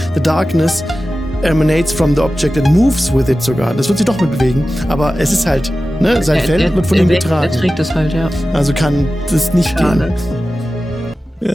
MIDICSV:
0, 0, Header, 1, 6, 480
1, 0, Start_track
1, 0, Key_signature, -4, "minor"
1, 0, Tempo, 437956
1, 982, Time_signature, 4, 2, 24, 8
1, 12205, End_track
2, 0, Start_track
2, 0, Title_t, "Synth pluck"
2, 0, Program_c, 0, 84
2, 0, Note_on_c, 0, 77, 101
2, 700, Note_off_c, 0, 77, 0
2, 743, Note_on_c, 0, 79, 77
2, 970, Note_off_c, 0, 79, 0
2, 980, Note_on_c, 0, 77, 105
2, 2857, Note_off_c, 0, 77, 0
2, 2906, Note_on_c, 0, 80, 96
2, 4540, Note_off_c, 0, 80, 0
2, 4591, Note_on_c, 0, 82, 89
2, 4815, Note_off_c, 0, 82, 0
2, 4820, Note_on_c, 0, 79, 112
2, 6697, Note_off_c, 0, 79, 0
2, 6746, Note_on_c, 0, 77, 96
2, 8380, Note_off_c, 0, 77, 0
2, 8424, Note_on_c, 0, 79, 82
2, 8651, Note_off_c, 0, 79, 0
2, 8660, Note_on_c, 0, 77, 103
2, 10537, Note_off_c, 0, 77, 0
2, 10587, Note_on_c, 0, 80, 94
2, 12205, Note_off_c, 0, 80, 0
2, 12205, End_track
3, 0, Start_track
3, 0, Title_t, "Ambient pad"
3, 0, Program_c, 1, 92
3, 0, Note_on_c, 1, 53, 83
3, 0, Note_on_c, 1, 60, 78
3, 0, Note_on_c, 1, 68, 77
3, 0, Note_on_c, 1, 75, 95
3, 2863, Note_off_c, 1, 60, 0
3, 2863, Note_off_c, 1, 75, 0
3, 2901, Note_on_c, 1, 73, 92
3, 2902, Note_on_c, 1, 58, 80
3, 4778, Note_off_c, 1, 53, 0
3, 4778, Note_off_c, 1, 68, 0
3, 4802, Note_off_c, 1, 73, 0
3, 4822, Note_on_c, 1, 51, 89
3, 4822, Note_on_c, 1, 67, 81
3, 4822, Note_on_c, 1, 75, 95
3, 6704, Note_off_c, 1, 58, 0
3, 6723, Note_off_c, 1, 51, 0
3, 6723, Note_off_c, 1, 67, 0
3, 6723, Note_off_c, 1, 75, 0
3, 6741, Note_on_c, 1, 60, 79
3, 6742, Note_on_c, 1, 53, 83
3, 6742, Note_on_c, 1, 68, 78
3, 6742, Note_on_c, 1, 75, 89
3, 10543, Note_off_c, 1, 60, 0
3, 10543, Note_off_c, 1, 68, 0
3, 10543, Note_off_c, 1, 75, 0
3, 10582, Note_on_c, 1, 58, 77
3, 10582, Note_on_c, 1, 68, 77
3, 10582, Note_on_c, 1, 73, 94
3, 12205, Note_off_c, 1, 53, 0
3, 12205, Note_off_c, 1, 58, 0
3, 12205, Note_off_c, 1, 68, 0
3, 12205, Note_off_c, 1, 73, 0
3, 12205, End_track
4, 0, Start_track
4, 0, Title_t, "Synth texture"
4, 0, Program_c, 2, 99
4, 0, Note_on_c, 2, 56, 84
4, 0, Note_on_c, 2, 65, 79
4, 0, Note_on_c, 2, 75, 91
4, 963, Note_off_c, 2, 75, 0
4, 981, Note_on_c, 2, 77, 98
4, 2863, Note_off_c, 2, 56, 0
4, 2863, Note_off_c, 2, 65, 0
4, 2882, Note_off_c, 2, 77, 0
4, 2901, Note_on_c, 2, 58, 87
4, 2901, Note_on_c, 2, 68, 78
4, 2901, Note_on_c, 2, 73, 94
4, 4802, Note_off_c, 2, 68, 0
4, 4802, Note_off_c, 2, 73, 0
4, 4821, Note_on_c, 2, 67, 80
4, 4821, Note_on_c, 2, 75, 96
4, 6703, Note_off_c, 2, 58, 0
4, 6722, Note_off_c, 2, 67, 0
4, 6741, Note_on_c, 2, 56, 86
4, 6741, Note_on_c, 2, 65, 82
4, 10538, Note_off_c, 2, 75, 0
4, 10543, Note_off_c, 2, 56, 0
4, 10543, Note_off_c, 2, 65, 0
4, 10582, Note_on_c, 2, 58, 86
4, 10582, Note_on_c, 2, 68, 80
4, 10582, Note_on_c, 2, 73, 94
4, 12205, Note_off_c, 2, 58, 0
4, 12205, Note_off_c, 2, 68, 0
4, 12205, Note_off_c, 2, 73, 0
4, 12205, End_track
5, 0, Start_track
5, 0, Title_t, "Synth keys"
5, 0, Program_c, 3, 88
5, 0, Note_on_c, 3, 53, 86
5, 0, Note_on_c, 3, 63, 80
5, 249, Note_off_c, 3, 63, 0
5, 262, Note_on_c, 3, 63, 83
5, 487, Note_off_c, 3, 53, 0
5, 500, Note_on_c, 3, 53, 87
5, 737, Note_on_c, 3, 56, 73
5, 969, Note_off_c, 3, 63, 0
5, 982, Note_on_c, 3, 63, 78
5, 1217, Note_off_c, 3, 53, 0
5, 1230, Note_on_c, 3, 53, 91
5, 1445, Note_off_c, 3, 56, 0
5, 1458, Note_on_c, 3, 56, 75
5, 1689, Note_off_c, 3, 63, 0
5, 1702, Note_on_c, 3, 63, 73
5, 1926, Note_off_c, 3, 53, 0
5, 1939, Note_on_c, 3, 53, 94
5, 2414, Note_off_c, 3, 63, 0
5, 2427, Note_on_c, 3, 63, 83
5, 2646, Note_off_c, 3, 53, 0
5, 2659, Note_on_c, 3, 53, 86
5, 2900, Note_off_c, 3, 53, 0
5, 2900, Note_off_c, 3, 56, 0
5, 2904, Note_off_c, 3, 63, 0
5, 2905, Note_on_c, 3, 58, 92
5, 3385, Note_on_c, 3, 68, 84
5, 3609, Note_off_c, 3, 58, 0
5, 3623, Note_on_c, 3, 58, 89
5, 4084, Note_off_c, 3, 68, 0
5, 4097, Note_on_c, 3, 68, 84
5, 4328, Note_off_c, 3, 58, 0
5, 4341, Note_on_c, 3, 58, 85
5, 4582, Note_on_c, 3, 61, 80
5, 4820, Note_off_c, 3, 68, 0
5, 4821, Note_off_c, 3, 58, 0
5, 4821, Note_on_c, 3, 63, 81
5, 4822, Note_off_c, 3, 61, 0
5, 5056, Note_on_c, 3, 51, 97
5, 5302, Note_on_c, 3, 58, 72
5, 5529, Note_off_c, 3, 63, 0
5, 5542, Note_on_c, 3, 63, 80
5, 5767, Note_off_c, 3, 51, 0
5, 5781, Note_on_c, 3, 51, 86
5, 6243, Note_off_c, 3, 63, 0
5, 6256, Note_on_c, 3, 63, 73
5, 6488, Note_off_c, 3, 51, 0
5, 6501, Note_on_c, 3, 51, 93
5, 6736, Note_on_c, 3, 53, 96
5, 6739, Note_off_c, 3, 63, 0
5, 6742, Note_off_c, 3, 51, 0
5, 6742, Note_off_c, 3, 58, 0
5, 7226, Note_on_c, 3, 63, 83
5, 7451, Note_off_c, 3, 53, 0
5, 7464, Note_on_c, 3, 53, 87
5, 7929, Note_off_c, 3, 63, 0
5, 7942, Note_on_c, 3, 63, 81
5, 8167, Note_off_c, 3, 53, 0
5, 8180, Note_on_c, 3, 53, 89
5, 8417, Note_on_c, 3, 56, 80
5, 8649, Note_off_c, 3, 63, 0
5, 8663, Note_on_c, 3, 63, 80
5, 8897, Note_off_c, 3, 53, 0
5, 8910, Note_on_c, 3, 53, 86
5, 9125, Note_off_c, 3, 56, 0
5, 9138, Note_on_c, 3, 56, 75
5, 9369, Note_off_c, 3, 63, 0
5, 9382, Note_on_c, 3, 63, 73
5, 9607, Note_off_c, 3, 53, 0
5, 9620, Note_on_c, 3, 53, 89
5, 10094, Note_off_c, 3, 63, 0
5, 10107, Note_on_c, 3, 63, 80
5, 10326, Note_off_c, 3, 53, 0
5, 10339, Note_on_c, 3, 53, 89
5, 10580, Note_off_c, 3, 56, 0
5, 10581, Note_off_c, 3, 53, 0
5, 10584, Note_off_c, 3, 63, 0
5, 10586, Note_on_c, 3, 58, 92
5, 11066, Note_on_c, 3, 68, 82
5, 11290, Note_off_c, 3, 58, 0
5, 11303, Note_on_c, 3, 58, 90
5, 11764, Note_off_c, 3, 68, 0
5, 11778, Note_on_c, 3, 68, 84
5, 12008, Note_off_c, 3, 58, 0
5, 12021, Note_on_c, 3, 58, 89
5, 12205, Note_off_c, 3, 58, 0
5, 12205, Note_off_c, 3, 68, 0
5, 12205, End_track
6, 0, Start_track
6, 0, Title_t, "808-style bass"
6, 0, Program_c, 4, 38
6, 0, Note_on_c, 4, 41, 106
6, 938, Note_off_c, 4, 41, 0
6, 981, Note_on_c, 4, 29, 111
6, 1341, Note_on_c, 4, 31, 97
6, 1358, Note_off_c, 4, 29, 0
6, 1455, Note_off_c, 4, 31, 0
6, 1462, Note_on_c, 4, 29, 109
6, 2153, Note_off_c, 4, 29, 0
6, 2181, Note_on_c, 4, 29, 103
6, 2873, Note_off_c, 4, 29, 0
6, 2902, Note_on_c, 4, 34, 122
6, 3363, Note_off_c, 4, 34, 0
6, 3381, Note_on_c, 4, 34, 104
6, 3612, Note_off_c, 4, 34, 0
6, 3622, Note_on_c, 4, 46, 103
6, 4778, Note_off_c, 4, 46, 0
6, 4821, Note_on_c, 4, 27, 120
6, 5282, Note_off_c, 4, 27, 0
6, 5302, Note_on_c, 4, 27, 104
6, 5993, Note_off_c, 4, 27, 0
6, 6022, Note_on_c, 4, 27, 105
6, 6713, Note_off_c, 4, 27, 0
6, 6742, Note_on_c, 4, 29, 116
6, 7203, Note_off_c, 4, 29, 0
6, 7222, Note_on_c, 4, 29, 104
6, 7452, Note_off_c, 4, 29, 0
6, 7461, Note_on_c, 4, 41, 106
6, 8618, Note_off_c, 4, 41, 0
6, 8662, Note_on_c, 4, 29, 109
6, 9022, Note_on_c, 4, 31, 94
6, 9038, Note_off_c, 4, 29, 0
6, 9136, Note_off_c, 4, 31, 0
6, 9141, Note_on_c, 4, 29, 106
6, 9833, Note_off_c, 4, 29, 0
6, 9862, Note_on_c, 4, 29, 104
6, 10553, Note_off_c, 4, 29, 0
6, 10582, Note_on_c, 4, 34, 120
6, 11043, Note_off_c, 4, 34, 0
6, 11062, Note_on_c, 4, 34, 108
6, 11292, Note_off_c, 4, 34, 0
6, 11302, Note_on_c, 4, 46, 107
6, 12205, Note_off_c, 4, 46, 0
6, 12205, End_track
0, 0, End_of_file